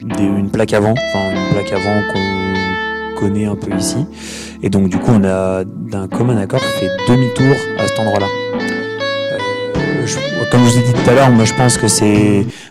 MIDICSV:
0, 0, Header, 1, 6, 480
1, 0, Start_track
1, 0, Tempo, 802139
1, 69, Time_signature, 12, 3, 24, 8
1, 7482, End_track
2, 0, Start_track
2, 0, Title_t, "Overdriven electric guitar"
2, 0, Program_c, 0, 29
2, 581, Note_on_c, 0, 76, 77
2, 798, Note_off_c, 0, 76, 0
2, 814, Note_on_c, 0, 72, 74
2, 1035, Note_off_c, 0, 72, 0
2, 1054, Note_on_c, 0, 69, 73
2, 1274, Note_off_c, 0, 69, 0
2, 1292, Note_on_c, 0, 69, 66
2, 1514, Note_off_c, 0, 69, 0
2, 1529, Note_on_c, 0, 69, 83
2, 2935, Note_off_c, 0, 69, 0
2, 3937, Note_on_c, 0, 73, 78
2, 4157, Note_off_c, 0, 73, 0
2, 4182, Note_on_c, 0, 71, 67
2, 4399, Note_off_c, 0, 71, 0
2, 4422, Note_on_c, 0, 69, 65
2, 4639, Note_off_c, 0, 69, 0
2, 4661, Note_on_c, 0, 73, 83
2, 4878, Note_off_c, 0, 73, 0
2, 4908, Note_on_c, 0, 71, 67
2, 5123, Note_off_c, 0, 71, 0
2, 5146, Note_on_c, 0, 69, 70
2, 5361, Note_off_c, 0, 69, 0
2, 5387, Note_on_c, 0, 73, 71
2, 5602, Note_off_c, 0, 73, 0
2, 5621, Note_on_c, 0, 71, 68
2, 5839, Note_off_c, 0, 71, 0
2, 5859, Note_on_c, 0, 69, 63
2, 6078, Note_off_c, 0, 69, 0
2, 6088, Note_on_c, 0, 74, 81
2, 6312, Note_off_c, 0, 74, 0
2, 6333, Note_on_c, 0, 71, 73
2, 6555, Note_off_c, 0, 71, 0
2, 6567, Note_on_c, 0, 69, 70
2, 6792, Note_off_c, 0, 69, 0
2, 6823, Note_on_c, 0, 69, 73
2, 7482, Note_off_c, 0, 69, 0
2, 7482, End_track
3, 0, Start_track
3, 0, Title_t, "Tonewheel organ"
3, 0, Program_c, 1, 16
3, 76, Note_on_c, 1, 54, 63
3, 79, Note_on_c, 1, 38, 66
3, 79, Note_on_c, 1, 57, 60
3, 79, Note_on_c, 1, 64, 65
3, 83, Note_on_c, 1, 60, 66
3, 2929, Note_off_c, 1, 54, 0
3, 2930, Note_off_c, 1, 38, 0
3, 2930, Note_off_c, 1, 57, 0
3, 2930, Note_off_c, 1, 64, 0
3, 2932, Note_off_c, 1, 60, 0
3, 2938, Note_on_c, 1, 45, 65
3, 2939, Note_on_c, 1, 55, 62
3, 2939, Note_on_c, 1, 61, 63
3, 2942, Note_on_c, 1, 59, 66
3, 2942, Note_on_c, 1, 64, 63
3, 5801, Note_off_c, 1, 45, 0
3, 5801, Note_off_c, 1, 55, 0
3, 5801, Note_off_c, 1, 61, 0
3, 5803, Note_off_c, 1, 59, 0
3, 5803, Note_off_c, 1, 64, 0
3, 5821, Note_on_c, 1, 62, 62
3, 5822, Note_on_c, 1, 54, 62
3, 5824, Note_on_c, 1, 64, 61
3, 5827, Note_on_c, 1, 57, 62
3, 7482, Note_off_c, 1, 54, 0
3, 7482, Note_off_c, 1, 57, 0
3, 7482, Note_off_c, 1, 62, 0
3, 7482, Note_off_c, 1, 64, 0
3, 7482, End_track
4, 0, Start_track
4, 0, Title_t, "Clean electric guitar"
4, 0, Program_c, 2, 27
4, 61, Note_on_c, 2, 50, 75
4, 63, Note_on_c, 2, 54, 69
4, 66, Note_on_c, 2, 60, 80
4, 69, Note_on_c, 2, 64, 78
4, 209, Note_off_c, 2, 50, 0
4, 210, Note_off_c, 2, 54, 0
4, 211, Note_off_c, 2, 60, 0
4, 213, Note_off_c, 2, 64, 0
4, 787, Note_on_c, 2, 64, 60
4, 792, Note_on_c, 2, 60, 52
4, 794, Note_on_c, 2, 50, 45
4, 795, Note_on_c, 2, 54, 52
4, 932, Note_off_c, 2, 64, 0
4, 935, Note_off_c, 2, 60, 0
4, 936, Note_off_c, 2, 50, 0
4, 936, Note_off_c, 2, 54, 0
4, 2222, Note_on_c, 2, 64, 62
4, 2224, Note_on_c, 2, 60, 59
4, 2227, Note_on_c, 2, 54, 54
4, 2233, Note_on_c, 2, 50, 51
4, 2369, Note_off_c, 2, 64, 0
4, 2370, Note_off_c, 2, 60, 0
4, 2372, Note_off_c, 2, 54, 0
4, 2375, Note_off_c, 2, 50, 0
4, 2946, Note_on_c, 2, 45, 77
4, 2951, Note_on_c, 2, 55, 75
4, 2955, Note_on_c, 2, 59, 75
4, 2957, Note_on_c, 2, 61, 82
4, 3092, Note_off_c, 2, 45, 0
4, 3094, Note_off_c, 2, 55, 0
4, 3096, Note_off_c, 2, 59, 0
4, 3097, Note_off_c, 2, 61, 0
4, 3662, Note_on_c, 2, 61, 69
4, 3668, Note_on_c, 2, 55, 66
4, 3668, Note_on_c, 2, 59, 60
4, 3671, Note_on_c, 2, 45, 53
4, 3810, Note_off_c, 2, 61, 0
4, 3813, Note_off_c, 2, 55, 0
4, 3813, Note_off_c, 2, 59, 0
4, 3815, Note_off_c, 2, 45, 0
4, 5105, Note_on_c, 2, 61, 57
4, 5107, Note_on_c, 2, 59, 54
4, 5108, Note_on_c, 2, 55, 47
4, 5112, Note_on_c, 2, 45, 51
4, 5251, Note_off_c, 2, 61, 0
4, 5253, Note_off_c, 2, 55, 0
4, 5253, Note_off_c, 2, 59, 0
4, 5255, Note_off_c, 2, 45, 0
4, 5833, Note_on_c, 2, 50, 59
4, 5834, Note_on_c, 2, 54, 66
4, 5837, Note_on_c, 2, 60, 66
4, 5839, Note_on_c, 2, 64, 68
4, 5976, Note_off_c, 2, 50, 0
4, 5976, Note_off_c, 2, 54, 0
4, 5978, Note_off_c, 2, 60, 0
4, 5979, Note_off_c, 2, 64, 0
4, 6546, Note_on_c, 2, 64, 63
4, 6551, Note_on_c, 2, 60, 57
4, 6553, Note_on_c, 2, 54, 55
4, 6555, Note_on_c, 2, 50, 50
4, 6692, Note_off_c, 2, 64, 0
4, 6695, Note_off_c, 2, 60, 0
4, 6696, Note_off_c, 2, 54, 0
4, 6697, Note_off_c, 2, 50, 0
4, 7482, End_track
5, 0, Start_track
5, 0, Title_t, "Fingered electric bass"
5, 0, Program_c, 3, 33
5, 5830, Note_on_c, 3, 50, 74
5, 6529, Note_off_c, 3, 50, 0
5, 6549, Note_on_c, 3, 48, 84
5, 7248, Note_off_c, 3, 48, 0
5, 7270, Note_on_c, 3, 47, 80
5, 7482, Note_off_c, 3, 47, 0
5, 7482, End_track
6, 0, Start_track
6, 0, Title_t, "Drums"
6, 5831, Note_on_c, 9, 42, 73
6, 5832, Note_on_c, 9, 36, 89
6, 5891, Note_off_c, 9, 42, 0
6, 5892, Note_off_c, 9, 36, 0
6, 6072, Note_on_c, 9, 42, 56
6, 6132, Note_off_c, 9, 42, 0
6, 6310, Note_on_c, 9, 42, 55
6, 6370, Note_off_c, 9, 42, 0
6, 6550, Note_on_c, 9, 42, 69
6, 6562, Note_on_c, 9, 38, 92
6, 6610, Note_off_c, 9, 42, 0
6, 6622, Note_off_c, 9, 38, 0
6, 6793, Note_on_c, 9, 42, 52
6, 6853, Note_off_c, 9, 42, 0
6, 7031, Note_on_c, 9, 36, 69
6, 7033, Note_on_c, 9, 42, 58
6, 7091, Note_off_c, 9, 36, 0
6, 7092, Note_off_c, 9, 42, 0
6, 7268, Note_on_c, 9, 42, 73
6, 7270, Note_on_c, 9, 36, 94
6, 7328, Note_off_c, 9, 42, 0
6, 7330, Note_off_c, 9, 36, 0
6, 7482, End_track
0, 0, End_of_file